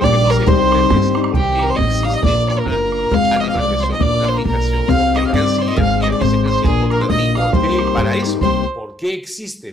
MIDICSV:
0, 0, Header, 1, 7, 480
1, 0, Start_track
1, 0, Key_signature, -3, "minor"
1, 0, Tempo, 441501
1, 514, Time_signature, 2, 2, 24, 8
1, 10159, End_track
2, 0, Start_track
2, 0, Title_t, "Tin whistle"
2, 0, Program_c, 0, 75
2, 35, Note_on_c, 0, 86, 100
2, 300, Note_on_c, 0, 82, 85
2, 316, Note_off_c, 0, 86, 0
2, 518, Note_on_c, 0, 84, 67
2, 535, Note_off_c, 0, 82, 0
2, 1177, Note_off_c, 0, 84, 0
2, 1462, Note_on_c, 0, 79, 67
2, 1741, Note_on_c, 0, 82, 70
2, 1757, Note_off_c, 0, 79, 0
2, 1945, Note_on_c, 0, 87, 76
2, 1961, Note_off_c, 0, 82, 0
2, 2441, Note_on_c, 0, 86, 74
2, 2458, Note_off_c, 0, 87, 0
2, 2711, Note_off_c, 0, 86, 0
2, 2719, Note_on_c, 0, 86, 88
2, 2795, Note_on_c, 0, 82, 81
2, 2812, Note_off_c, 0, 86, 0
2, 2905, Note_off_c, 0, 82, 0
2, 2911, Note_on_c, 0, 82, 75
2, 3358, Note_off_c, 0, 82, 0
2, 3384, Note_on_c, 0, 89, 72
2, 3739, Note_off_c, 0, 89, 0
2, 3773, Note_on_c, 0, 89, 88
2, 3869, Note_on_c, 0, 86, 88
2, 3885, Note_off_c, 0, 89, 0
2, 4133, Note_on_c, 0, 84, 78
2, 4149, Note_off_c, 0, 86, 0
2, 4243, Note_off_c, 0, 84, 0
2, 4265, Note_on_c, 0, 87, 74
2, 4308, Note_off_c, 0, 87, 0
2, 4342, Note_on_c, 0, 86, 78
2, 4602, Note_off_c, 0, 86, 0
2, 4613, Note_on_c, 0, 84, 74
2, 4720, Note_on_c, 0, 82, 71
2, 4736, Note_off_c, 0, 84, 0
2, 4828, Note_off_c, 0, 82, 0
2, 4844, Note_on_c, 0, 82, 92
2, 5316, Note_on_c, 0, 89, 80
2, 5332, Note_off_c, 0, 82, 0
2, 5589, Note_off_c, 0, 89, 0
2, 5602, Note_on_c, 0, 87, 81
2, 5714, Note_on_c, 0, 89, 76
2, 5730, Note_off_c, 0, 87, 0
2, 5794, Note_on_c, 0, 86, 85
2, 5810, Note_off_c, 0, 89, 0
2, 6069, Note_off_c, 0, 86, 0
2, 6080, Note_on_c, 0, 84, 75
2, 6270, Note_on_c, 0, 89, 69
2, 6286, Note_off_c, 0, 84, 0
2, 6535, Note_on_c, 0, 87, 79
2, 6552, Note_off_c, 0, 89, 0
2, 6631, Note_off_c, 0, 87, 0
2, 6638, Note_on_c, 0, 86, 73
2, 6725, Note_off_c, 0, 86, 0
2, 6732, Note_on_c, 0, 84, 86
2, 6998, Note_off_c, 0, 84, 0
2, 7018, Note_on_c, 0, 84, 75
2, 7222, Note_on_c, 0, 80, 67
2, 7239, Note_off_c, 0, 84, 0
2, 7459, Note_on_c, 0, 84, 39
2, 7475, Note_off_c, 0, 80, 0
2, 7506, Note_on_c, 0, 82, 79
2, 7522, Note_off_c, 0, 84, 0
2, 7600, Note_off_c, 0, 82, 0
2, 7606, Note_on_c, 0, 84, 75
2, 7688, Note_off_c, 0, 84, 0
2, 7694, Note_on_c, 0, 87, 81
2, 8151, Note_off_c, 0, 87, 0
2, 8178, Note_on_c, 0, 84, 60
2, 8899, Note_off_c, 0, 84, 0
2, 9143, Note_on_c, 0, 84, 84
2, 9405, Note_off_c, 0, 84, 0
2, 10159, End_track
3, 0, Start_track
3, 0, Title_t, "Fiddle"
3, 0, Program_c, 1, 110
3, 40, Note_on_c, 1, 74, 110
3, 329, Note_on_c, 1, 70, 98
3, 346, Note_off_c, 1, 74, 0
3, 525, Note_on_c, 1, 72, 107
3, 542, Note_off_c, 1, 70, 0
3, 1272, Note_off_c, 1, 72, 0
3, 1488, Note_on_c, 1, 67, 89
3, 1769, Note_on_c, 1, 70, 91
3, 1785, Note_off_c, 1, 67, 0
3, 1846, Note_on_c, 1, 72, 96
3, 1862, Note_off_c, 1, 70, 0
3, 1912, Note_on_c, 1, 75, 93
3, 1929, Note_off_c, 1, 72, 0
3, 2224, Note_on_c, 1, 77, 90
3, 2241, Note_off_c, 1, 75, 0
3, 2328, Note_off_c, 1, 77, 0
3, 2338, Note_on_c, 1, 75, 78
3, 2429, Note_off_c, 1, 75, 0
3, 2435, Note_on_c, 1, 74, 106
3, 2689, Note_off_c, 1, 74, 0
3, 2705, Note_on_c, 1, 74, 79
3, 2823, Note_on_c, 1, 70, 96
3, 2839, Note_off_c, 1, 74, 0
3, 2919, Note_off_c, 1, 70, 0
3, 2932, Note_on_c, 1, 70, 101
3, 3413, Note_on_c, 1, 77, 125
3, 3429, Note_off_c, 1, 70, 0
3, 3698, Note_on_c, 1, 75, 89
3, 3714, Note_off_c, 1, 77, 0
3, 3785, Note_off_c, 1, 75, 0
3, 3791, Note_on_c, 1, 77, 94
3, 3877, Note_off_c, 1, 77, 0
3, 3913, Note_on_c, 1, 74, 91
3, 4167, Note_on_c, 1, 72, 88
3, 4183, Note_off_c, 1, 74, 0
3, 4260, Note_off_c, 1, 72, 0
3, 4268, Note_on_c, 1, 75, 84
3, 4372, Note_on_c, 1, 74, 105
3, 4388, Note_off_c, 1, 75, 0
3, 4655, Note_on_c, 1, 72, 91
3, 4671, Note_off_c, 1, 74, 0
3, 4751, Note_on_c, 1, 70, 75
3, 4767, Note_off_c, 1, 72, 0
3, 4839, Note_off_c, 1, 70, 0
3, 4845, Note_on_c, 1, 70, 93
3, 5316, Note_on_c, 1, 77, 121
3, 5332, Note_off_c, 1, 70, 0
3, 5618, Note_on_c, 1, 75, 80
3, 5635, Note_off_c, 1, 77, 0
3, 5706, Note_off_c, 1, 75, 0
3, 5729, Note_on_c, 1, 77, 81
3, 5807, Note_off_c, 1, 77, 0
3, 5818, Note_on_c, 1, 74, 97
3, 6106, Note_on_c, 1, 72, 82
3, 6122, Note_off_c, 1, 74, 0
3, 6176, Note_off_c, 1, 72, 0
3, 6183, Note_on_c, 1, 75, 84
3, 6284, Note_on_c, 1, 77, 120
3, 6301, Note_off_c, 1, 75, 0
3, 6541, Note_off_c, 1, 77, 0
3, 6548, Note_on_c, 1, 75, 77
3, 6644, Note_off_c, 1, 75, 0
3, 6649, Note_on_c, 1, 74, 82
3, 6756, Note_on_c, 1, 72, 82
3, 6773, Note_off_c, 1, 74, 0
3, 7030, Note_off_c, 1, 72, 0
3, 7037, Note_on_c, 1, 72, 91
3, 7226, Note_off_c, 1, 72, 0
3, 7247, Note_on_c, 1, 68, 100
3, 7497, Note_off_c, 1, 68, 0
3, 7527, Note_on_c, 1, 70, 72
3, 7629, Note_on_c, 1, 72, 82
3, 7645, Note_off_c, 1, 70, 0
3, 7713, Note_off_c, 1, 72, 0
3, 7719, Note_on_c, 1, 75, 93
3, 7973, Note_off_c, 1, 75, 0
3, 8016, Note_on_c, 1, 77, 88
3, 8196, Note_off_c, 1, 77, 0
3, 8201, Note_on_c, 1, 72, 97
3, 8910, Note_off_c, 1, 72, 0
3, 9145, Note_on_c, 1, 72, 94
3, 9406, Note_off_c, 1, 72, 0
3, 10159, End_track
4, 0, Start_track
4, 0, Title_t, "Mandolin"
4, 0, Program_c, 2, 25
4, 58, Note_on_c, 2, 74, 94
4, 302, Note_off_c, 2, 74, 0
4, 326, Note_on_c, 2, 70, 74
4, 511, Note_off_c, 2, 70, 0
4, 515, Note_on_c, 2, 72, 68
4, 1224, Note_off_c, 2, 72, 0
4, 5331, Note_on_c, 2, 77, 84
4, 5578, Note_off_c, 2, 77, 0
4, 5594, Note_on_c, 2, 75, 67
4, 5783, Note_off_c, 2, 75, 0
4, 5802, Note_on_c, 2, 74, 86
4, 6150, Note_off_c, 2, 74, 0
4, 6174, Note_on_c, 2, 75, 76
4, 6267, Note_on_c, 2, 77, 78
4, 6279, Note_off_c, 2, 75, 0
4, 6526, Note_off_c, 2, 77, 0
4, 6547, Note_on_c, 2, 75, 77
4, 6644, Note_off_c, 2, 75, 0
4, 6656, Note_on_c, 2, 74, 75
4, 6750, Note_off_c, 2, 74, 0
4, 6758, Note_on_c, 2, 72, 82
4, 7012, Note_off_c, 2, 72, 0
4, 7041, Note_on_c, 2, 72, 64
4, 7227, Note_off_c, 2, 72, 0
4, 7233, Note_on_c, 2, 68, 72
4, 7490, Note_off_c, 2, 68, 0
4, 7516, Note_on_c, 2, 70, 72
4, 7616, Note_off_c, 2, 70, 0
4, 7621, Note_on_c, 2, 72, 69
4, 7713, Note_off_c, 2, 72, 0
4, 7720, Note_on_c, 2, 75, 83
4, 8000, Note_off_c, 2, 75, 0
4, 8011, Note_on_c, 2, 77, 62
4, 8193, Note_off_c, 2, 77, 0
4, 8204, Note_on_c, 2, 72, 59
4, 8912, Note_off_c, 2, 72, 0
4, 9162, Note_on_c, 2, 72, 69
4, 9415, Note_off_c, 2, 72, 0
4, 10159, End_track
5, 0, Start_track
5, 0, Title_t, "Steel-string acoustic guitar"
5, 0, Program_c, 3, 25
5, 16, Note_on_c, 3, 55, 62
5, 23, Note_on_c, 3, 58, 64
5, 36, Note_on_c, 3, 67, 78
5, 37, Note_on_c, 3, 62, 68
5, 505, Note_off_c, 3, 55, 0
5, 505, Note_on_c, 3, 48, 99
5, 508, Note_off_c, 3, 58, 0
5, 512, Note_off_c, 3, 62, 0
5, 515, Note_off_c, 3, 67, 0
5, 516, Note_on_c, 3, 55, 88
5, 516, Note_on_c, 3, 60, 101
5, 517, Note_on_c, 3, 51, 85
5, 525, Note_on_c, 3, 63, 86
5, 982, Note_off_c, 3, 51, 0
5, 983, Note_off_c, 3, 55, 0
5, 989, Note_off_c, 3, 48, 0
5, 994, Note_off_c, 3, 60, 0
5, 995, Note_on_c, 3, 51, 66
5, 996, Note_on_c, 3, 55, 64
5, 997, Note_off_c, 3, 63, 0
5, 1007, Note_on_c, 3, 60, 67
5, 1010, Note_on_c, 3, 63, 80
5, 1252, Note_off_c, 3, 63, 0
5, 1258, Note_off_c, 3, 60, 0
5, 1265, Note_on_c, 3, 63, 55
5, 1268, Note_off_c, 3, 51, 0
5, 1268, Note_off_c, 3, 55, 0
5, 1271, Note_on_c, 3, 60, 52
5, 1287, Note_on_c, 3, 55, 44
5, 1457, Note_off_c, 3, 55, 0
5, 1459, Note_off_c, 3, 60, 0
5, 1463, Note_on_c, 3, 51, 70
5, 1466, Note_on_c, 3, 48, 69
5, 1467, Note_off_c, 3, 63, 0
5, 1470, Note_on_c, 3, 55, 89
5, 1472, Note_on_c, 3, 60, 74
5, 1480, Note_on_c, 3, 63, 76
5, 1929, Note_off_c, 3, 51, 0
5, 1932, Note_off_c, 3, 55, 0
5, 1943, Note_on_c, 3, 51, 50
5, 1945, Note_on_c, 3, 55, 52
5, 1948, Note_off_c, 3, 63, 0
5, 1949, Note_off_c, 3, 48, 0
5, 1952, Note_off_c, 3, 60, 0
5, 1961, Note_on_c, 3, 63, 69
5, 1965, Note_on_c, 3, 60, 54
5, 2217, Note_off_c, 3, 63, 0
5, 2221, Note_off_c, 3, 51, 0
5, 2222, Note_off_c, 3, 55, 0
5, 2227, Note_off_c, 3, 60, 0
5, 2230, Note_on_c, 3, 63, 47
5, 2241, Note_on_c, 3, 60, 43
5, 2251, Note_on_c, 3, 55, 37
5, 2429, Note_on_c, 3, 58, 77
5, 2433, Note_off_c, 3, 60, 0
5, 2434, Note_off_c, 3, 63, 0
5, 2435, Note_off_c, 3, 55, 0
5, 2438, Note_on_c, 3, 65, 77
5, 2440, Note_on_c, 3, 62, 75
5, 2444, Note_on_c, 3, 70, 82
5, 2894, Note_off_c, 3, 58, 0
5, 2901, Note_off_c, 3, 62, 0
5, 2907, Note_on_c, 3, 58, 49
5, 2914, Note_on_c, 3, 62, 54
5, 2918, Note_off_c, 3, 70, 0
5, 2925, Note_off_c, 3, 65, 0
5, 2929, Note_on_c, 3, 65, 54
5, 2932, Note_on_c, 3, 70, 65
5, 3371, Note_off_c, 3, 58, 0
5, 3376, Note_on_c, 3, 53, 73
5, 3381, Note_off_c, 3, 62, 0
5, 3382, Note_off_c, 3, 65, 0
5, 3386, Note_on_c, 3, 56, 83
5, 3389, Note_on_c, 3, 60, 75
5, 3391, Note_off_c, 3, 70, 0
5, 3395, Note_on_c, 3, 65, 84
5, 3852, Note_off_c, 3, 53, 0
5, 3863, Note_off_c, 3, 56, 0
5, 3865, Note_on_c, 3, 53, 53
5, 3868, Note_off_c, 3, 60, 0
5, 3874, Note_off_c, 3, 65, 0
5, 3876, Note_on_c, 3, 56, 60
5, 3881, Note_on_c, 3, 60, 61
5, 3892, Note_on_c, 3, 65, 64
5, 4339, Note_off_c, 3, 53, 0
5, 4344, Note_on_c, 3, 58, 71
5, 4346, Note_off_c, 3, 65, 0
5, 4350, Note_off_c, 3, 56, 0
5, 4354, Note_on_c, 3, 62, 77
5, 4355, Note_off_c, 3, 60, 0
5, 4359, Note_on_c, 3, 65, 77
5, 4361, Note_on_c, 3, 70, 82
5, 4810, Note_off_c, 3, 58, 0
5, 4817, Note_off_c, 3, 62, 0
5, 4823, Note_on_c, 3, 58, 57
5, 4826, Note_off_c, 3, 65, 0
5, 4830, Note_on_c, 3, 62, 59
5, 4832, Note_off_c, 3, 70, 0
5, 4839, Note_on_c, 3, 65, 59
5, 4845, Note_on_c, 3, 70, 64
5, 5299, Note_off_c, 3, 58, 0
5, 5304, Note_on_c, 3, 60, 81
5, 5305, Note_off_c, 3, 62, 0
5, 5309, Note_on_c, 3, 63, 69
5, 5312, Note_off_c, 3, 65, 0
5, 5317, Note_on_c, 3, 67, 73
5, 5320, Note_off_c, 3, 70, 0
5, 5325, Note_on_c, 3, 72, 79
5, 5786, Note_off_c, 3, 60, 0
5, 5787, Note_off_c, 3, 63, 0
5, 5796, Note_off_c, 3, 67, 0
5, 5799, Note_on_c, 3, 60, 58
5, 5800, Note_off_c, 3, 72, 0
5, 5800, Note_on_c, 3, 63, 52
5, 5816, Note_on_c, 3, 67, 58
5, 5818, Note_on_c, 3, 72, 59
5, 6256, Note_off_c, 3, 60, 0
5, 6265, Note_off_c, 3, 63, 0
5, 6265, Note_on_c, 3, 56, 78
5, 6269, Note_on_c, 3, 60, 88
5, 6276, Note_off_c, 3, 67, 0
5, 6276, Note_off_c, 3, 72, 0
5, 6280, Note_on_c, 3, 63, 80
5, 6281, Note_on_c, 3, 68, 74
5, 6734, Note_off_c, 3, 56, 0
5, 6746, Note_off_c, 3, 60, 0
5, 6747, Note_on_c, 3, 56, 61
5, 6750, Note_off_c, 3, 63, 0
5, 6758, Note_off_c, 3, 68, 0
5, 6759, Note_on_c, 3, 60, 61
5, 6763, Note_on_c, 3, 63, 62
5, 6773, Note_on_c, 3, 68, 61
5, 7232, Note_off_c, 3, 56, 0
5, 7238, Note_off_c, 3, 60, 0
5, 7240, Note_off_c, 3, 63, 0
5, 7245, Note_off_c, 3, 68, 0
5, 7246, Note_on_c, 3, 58, 83
5, 7253, Note_on_c, 3, 65, 65
5, 7254, Note_on_c, 3, 62, 79
5, 7264, Note_on_c, 3, 70, 85
5, 7712, Note_off_c, 3, 58, 0
5, 7717, Note_on_c, 3, 58, 55
5, 7719, Note_off_c, 3, 62, 0
5, 7725, Note_off_c, 3, 65, 0
5, 7732, Note_on_c, 3, 62, 56
5, 7737, Note_on_c, 3, 65, 61
5, 7740, Note_off_c, 3, 70, 0
5, 7744, Note_on_c, 3, 70, 57
5, 7964, Note_off_c, 3, 70, 0
5, 7977, Note_on_c, 3, 70, 42
5, 7978, Note_off_c, 3, 65, 0
5, 7988, Note_off_c, 3, 62, 0
5, 7991, Note_off_c, 3, 58, 0
5, 7991, Note_on_c, 3, 65, 45
5, 8001, Note_on_c, 3, 62, 32
5, 8190, Note_off_c, 3, 70, 0
5, 8190, Note_on_c, 3, 48, 70
5, 8197, Note_off_c, 3, 65, 0
5, 8197, Note_on_c, 3, 55, 87
5, 8197, Note_on_c, 3, 58, 82
5, 8200, Note_off_c, 3, 62, 0
5, 8204, Note_on_c, 3, 63, 86
5, 8208, Note_on_c, 3, 70, 84
5, 8211, Note_on_c, 3, 67, 82
5, 8674, Note_off_c, 3, 48, 0
5, 8684, Note_off_c, 3, 58, 0
5, 8688, Note_on_c, 3, 58, 46
5, 8697, Note_off_c, 3, 63, 0
5, 8701, Note_off_c, 3, 67, 0
5, 8702, Note_on_c, 3, 63, 58
5, 8706, Note_on_c, 3, 67, 59
5, 8712, Note_off_c, 3, 70, 0
5, 8716, Note_on_c, 3, 70, 62
5, 8951, Note_off_c, 3, 70, 0
5, 8957, Note_off_c, 3, 58, 0
5, 8963, Note_off_c, 3, 67, 0
5, 8964, Note_off_c, 3, 63, 0
5, 8964, Note_on_c, 3, 70, 54
5, 8976, Note_on_c, 3, 67, 46
5, 8980, Note_on_c, 3, 63, 44
5, 8987, Note_on_c, 3, 58, 40
5, 9159, Note_off_c, 3, 58, 0
5, 9164, Note_off_c, 3, 55, 0
5, 9164, Note_off_c, 3, 70, 0
5, 9165, Note_on_c, 3, 48, 80
5, 9167, Note_off_c, 3, 63, 0
5, 9168, Note_on_c, 3, 55, 85
5, 9170, Note_off_c, 3, 67, 0
5, 9172, Note_on_c, 3, 58, 77
5, 9181, Note_on_c, 3, 63, 74
5, 9185, Note_on_c, 3, 67, 86
5, 9194, Note_on_c, 3, 70, 72
5, 9381, Note_off_c, 3, 48, 0
5, 9382, Note_off_c, 3, 55, 0
5, 9384, Note_off_c, 3, 58, 0
5, 9389, Note_off_c, 3, 63, 0
5, 9391, Note_off_c, 3, 67, 0
5, 9395, Note_off_c, 3, 70, 0
5, 10159, End_track
6, 0, Start_track
6, 0, Title_t, "Upright bass"
6, 0, Program_c, 4, 32
6, 25, Note_on_c, 4, 34, 97
6, 406, Note_off_c, 4, 34, 0
6, 519, Note_on_c, 4, 36, 103
6, 894, Note_off_c, 4, 36, 0
6, 998, Note_on_c, 4, 43, 108
6, 1373, Note_off_c, 4, 43, 0
6, 1468, Note_on_c, 4, 36, 91
6, 1846, Note_off_c, 4, 36, 0
6, 1959, Note_on_c, 4, 33, 97
6, 2333, Note_off_c, 4, 33, 0
6, 2428, Note_on_c, 4, 34, 84
6, 2807, Note_off_c, 4, 34, 0
6, 2915, Note_on_c, 4, 30, 92
6, 3291, Note_off_c, 4, 30, 0
6, 3386, Note_on_c, 4, 29, 102
6, 3766, Note_off_c, 4, 29, 0
6, 3867, Note_on_c, 4, 36, 105
6, 4247, Note_off_c, 4, 36, 0
6, 4352, Note_on_c, 4, 34, 88
6, 4730, Note_off_c, 4, 34, 0
6, 4844, Note_on_c, 4, 35, 99
6, 5217, Note_off_c, 4, 35, 0
6, 5314, Note_on_c, 4, 36, 97
6, 5691, Note_off_c, 4, 36, 0
6, 5798, Note_on_c, 4, 43, 99
6, 6174, Note_off_c, 4, 43, 0
6, 6269, Note_on_c, 4, 32, 98
6, 6649, Note_off_c, 4, 32, 0
6, 6751, Note_on_c, 4, 32, 100
6, 7130, Note_off_c, 4, 32, 0
6, 7231, Note_on_c, 4, 34, 96
6, 7610, Note_off_c, 4, 34, 0
6, 7722, Note_on_c, 4, 34, 86
6, 8097, Note_off_c, 4, 34, 0
6, 8196, Note_on_c, 4, 36, 85
6, 8574, Note_off_c, 4, 36, 0
6, 8667, Note_on_c, 4, 43, 92
6, 9048, Note_off_c, 4, 43, 0
6, 9143, Note_on_c, 4, 36, 90
6, 9405, Note_off_c, 4, 36, 0
6, 10159, End_track
7, 0, Start_track
7, 0, Title_t, "Bodhran"
7, 40, Note_on_c, 9, 64, 82
7, 149, Note_off_c, 9, 64, 0
7, 324, Note_on_c, 9, 64, 63
7, 433, Note_off_c, 9, 64, 0
7, 513, Note_on_c, 9, 64, 79
7, 622, Note_off_c, 9, 64, 0
7, 783, Note_on_c, 9, 64, 62
7, 892, Note_off_c, 9, 64, 0
7, 982, Note_on_c, 9, 64, 91
7, 1091, Note_off_c, 9, 64, 0
7, 1250, Note_on_c, 9, 64, 63
7, 1349, Note_off_c, 9, 64, 0
7, 1349, Note_on_c, 9, 64, 64
7, 1456, Note_off_c, 9, 64, 0
7, 1456, Note_on_c, 9, 64, 67
7, 1565, Note_off_c, 9, 64, 0
7, 1732, Note_on_c, 9, 64, 54
7, 1840, Note_off_c, 9, 64, 0
7, 1941, Note_on_c, 9, 64, 74
7, 2050, Note_off_c, 9, 64, 0
7, 2209, Note_on_c, 9, 64, 52
7, 2318, Note_off_c, 9, 64, 0
7, 2423, Note_on_c, 9, 64, 73
7, 2532, Note_off_c, 9, 64, 0
7, 2701, Note_on_c, 9, 64, 53
7, 2810, Note_off_c, 9, 64, 0
7, 2894, Note_on_c, 9, 64, 64
7, 3003, Note_off_c, 9, 64, 0
7, 3177, Note_on_c, 9, 64, 42
7, 3286, Note_off_c, 9, 64, 0
7, 3387, Note_on_c, 9, 64, 57
7, 3496, Note_off_c, 9, 64, 0
7, 3659, Note_on_c, 9, 64, 47
7, 3767, Note_off_c, 9, 64, 0
7, 3862, Note_on_c, 9, 64, 59
7, 3971, Note_off_c, 9, 64, 0
7, 4158, Note_on_c, 9, 64, 38
7, 4267, Note_off_c, 9, 64, 0
7, 4356, Note_on_c, 9, 64, 66
7, 4464, Note_off_c, 9, 64, 0
7, 4629, Note_on_c, 9, 64, 51
7, 4738, Note_off_c, 9, 64, 0
7, 4840, Note_on_c, 9, 64, 59
7, 4949, Note_off_c, 9, 64, 0
7, 5319, Note_on_c, 9, 64, 63
7, 5428, Note_off_c, 9, 64, 0
7, 5607, Note_on_c, 9, 64, 60
7, 5716, Note_off_c, 9, 64, 0
7, 5794, Note_on_c, 9, 64, 61
7, 5903, Note_off_c, 9, 64, 0
7, 6072, Note_on_c, 9, 64, 40
7, 6180, Note_off_c, 9, 64, 0
7, 6278, Note_on_c, 9, 64, 73
7, 6387, Note_off_c, 9, 64, 0
7, 6558, Note_on_c, 9, 64, 54
7, 6666, Note_off_c, 9, 64, 0
7, 6755, Note_on_c, 9, 64, 76
7, 6863, Note_off_c, 9, 64, 0
7, 7022, Note_on_c, 9, 64, 50
7, 7131, Note_off_c, 9, 64, 0
7, 7222, Note_on_c, 9, 64, 72
7, 7331, Note_off_c, 9, 64, 0
7, 7506, Note_on_c, 9, 64, 55
7, 7615, Note_off_c, 9, 64, 0
7, 7715, Note_on_c, 9, 64, 73
7, 7824, Note_off_c, 9, 64, 0
7, 7995, Note_on_c, 9, 64, 60
7, 8104, Note_off_c, 9, 64, 0
7, 8187, Note_on_c, 9, 64, 82
7, 8295, Note_off_c, 9, 64, 0
7, 8464, Note_on_c, 9, 64, 64
7, 8560, Note_off_c, 9, 64, 0
7, 8560, Note_on_c, 9, 64, 55
7, 8669, Note_off_c, 9, 64, 0
7, 8679, Note_on_c, 9, 64, 72
7, 8788, Note_off_c, 9, 64, 0
7, 8941, Note_on_c, 9, 64, 49
7, 9050, Note_off_c, 9, 64, 0
7, 9146, Note_on_c, 9, 64, 71
7, 9255, Note_off_c, 9, 64, 0
7, 10159, End_track
0, 0, End_of_file